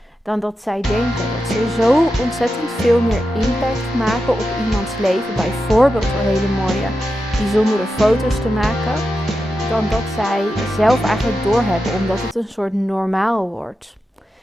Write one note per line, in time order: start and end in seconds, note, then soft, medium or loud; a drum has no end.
0.84 1.14 A#1 medium
0.84 1.83 A#2 medium
0.84 1.82 F3 medium
0.84 1.16 A#3 medium
0.84 1.17 C4 medium
0.84 1.16 F4 medium
0.84 1.15 A#4 medium
0.84 kick loud
0.84 closed hi-hat medium
1.15 2.41 A#1 medium
1.15 1.48 C4 soft
1.15 1.49 F4 soft
1.15 1.49 A#4 medium
1.15 closed hi-hat medium
1.48 1.81 A#3 medium
1.48 1.81 C4 medium
1.48 1.82 F4 medium
1.48 1.82 A#4 medium
1.48 snare medium
1.48 closed hi-hat medium
1.82 3.39 A#2 medium
1.82 3.41 F3 medium
1.82 3.41 A#3 medium
1.82 2.49 C4 soft
1.82 2.47 F4 soft
1.82 2.46 A#4 soft
1.82 closed hi-hat medium
2.14 kick medium
2.14 closed hi-hat medium
2.47 2.78 C4 soft
2.47 2.79 F4 soft
2.47 2.79 A#4 medium
2.47 closed hi-hat medium
2.78 3.40 F2 medium
2.78 3.41 A#3 medium
2.78 3.43 C4 medium
2.78 3.43 F4 medium
2.78 3.43 A#4 medium
2.78 snare medium
2.78 closed hi-hat medium
3.11 kick medium
3.11 closed hi-hat medium
3.41 3.73 A#1 loud
3.41 4.37 A#2 medium
3.41 4.38 F3 medium
3.41 3.75 A#3 medium
3.41 3.76 C4 medium
3.41 3.74 F4 medium
3.41 3.74 A#4 medium
3.41 kick medium
3.41 closed hi-hat medium
3.75 5.01 A#1 medium
3.75 4.08 C4 soft
3.75 4.08 F4 soft
3.75 4.08 A#4 soft
3.75 closed hi-hat medium
4.07 4.40 A#3 medium
4.07 4.40 C4 medium
4.07 4.40 F4 medium
4.07 4.38 A#4 medium
4.07 snare loud
4.07 closed hi-hat medium
4.39 6.01 A#2 medium
4.39 6.01 F3 medium
4.39 6.01 A#3 medium
4.39 5.05 C4 soft
4.39 5.04 F4 medium
4.39 5.03 A#4 medium
4.39 closed hi-hat medium
4.72 kick medium
4.72 closed hi-hat medium
5.04 5.36 C4 soft
5.04 5.36 F4 soft
5.04 5.37 A#4 soft
5.04 closed hi-hat soft
5.36 5.98 B1 medium
5.36 6.02 A#3 medium
5.36 6.01 C4 medium
5.36 6.02 F4 medium
5.36 6.02 A#4 medium
5.36 snare medium
5.36 closed hi-hat medium
5.70 kick medium
5.70 closed hi-hat medium
6.01 6.32 C2 loud
6.01 6.34 C3 medium
6.01 6.35 G3 medium
6.01 6.35 C4 medium
6.01 6.35 D4 medium
6.01 6.99 G4 medium
6.01 6.34 C5 medium
6.01 kick loud
6.01 closed hi-hat medium
6.35 7.60 C2 medium
6.35 6.66 C4 soft
6.35 6.67 D4 soft
6.35 6.67 C5 medium
6.35 closed hi-hat medium
6.67 6.99 G3 medium
6.67 7.00 C4 medium
6.67 7.00 D4 medium
6.67 7.00 C5 medium
6.67 snare loud
6.67 closed hi-hat medium
6.99 8.61 C3 medium
6.99 8.60 G3 medium
6.99 7.66 C4 soft
6.99 7.65 D4 soft
6.99 8.60 G4 medium
6.99 7.64 C5 medium
6.99 closed hi-hat medium
7.34 kick medium
7.34 closed hi-hat medium
7.66 7.97 C4 soft
7.66 7.98 D4 medium
7.66 7.97 C5 medium
7.66 closed hi-hat medium
7.98 8.58 C2 medium
7.98 8.62 G3 medium
7.98 8.62 C4 medium
7.98 8.63 D4 medium
7.98 8.63 C5 medium
7.98 snare loud
7.98 closed hi-hat medium
8.31 kick medium
8.31 closed hi-hat medium
8.63 8.92 D#2 loud
8.63 8.95 D#3 medium
8.63 8.95 F3 medium
8.63 8.95 A#3 medium
8.63 9.58 D#4 medium
8.63 8.95 F4 loud
8.63 8.94 G4 medium
8.63 kick loud
8.63 closed hi-hat medium
8.95 10.20 D#2 medium
8.95 9.27 A#3 soft
8.95 9.27 F4 soft
8.95 9.27 G4 medium
8.95 closed hi-hat medium
9.27 9.59 F3 medium
9.27 9.59 A#3 medium
9.27 9.58 F4 medium
9.27 9.57 G4 medium
9.27 snare loud
9.27 closed hi-hat medium
9.58 11.20 D#3 medium
9.58 10.26 A#3 soft
9.58 11.19 D#4 medium
9.58 10.25 F4 soft
9.58 10.22 G4 medium
9.58 closed hi-hat medium
9.92 kick medium
9.92 closed hi-hat medium
10.24 10.55 A#3 soft
10.24 10.55 F4 soft
10.24 10.56 G4 medium
10.24 closed hi-hat medium
10.55 10.85 G1 medium
10.55 11.20 F3 medium
10.55 11.21 A#3 medium
10.55 11.21 F4 medium
10.55 11.21 G4 medium
10.55 snare medium
10.88 11.17 A1 medium
10.88 snare medium
11.05 snare medium
11.20 11.50 A#1 loud
11.20 12.17 A#2 medium
11.20 12.17 F3 medium
11.20 11.53 A#3 medium
11.20 11.53 C4 medium
11.20 11.52 F4 medium
11.20 11.50 A#4 medium
11.20 kick loud
11.20 closed hi-hat medium
11.51 12.31 A#1 medium
11.51 11.85 C4 soft
11.51 11.85 F4 soft
11.51 11.84 A#4 medium
11.51 closed hi-hat medium
11.85 12.17 A#3 medium
11.85 12.18 C4 medium
11.85 12.17 F4 medium
11.85 12.16 A#4 medium
11.85 snare loud
11.85 closed hi-hat medium
12.17 12.31 A#2 medium
12.17 12.31 F3 medium
12.17 12.31 A#3 medium
12.17 12.31 C4 soft
12.17 12.31 F4 soft
12.17 12.31 A#4 soft
12.17 closed hi-hat medium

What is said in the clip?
dan dat zij denken. Dat ze zo ontzettend veel meer impact maken op iemands leven. Bijvoorbeeld door hele mooie, bijzondere foto's te maken dan dat zij zelf eigenlijk doorhebben, omdat het een soort normaal wordt.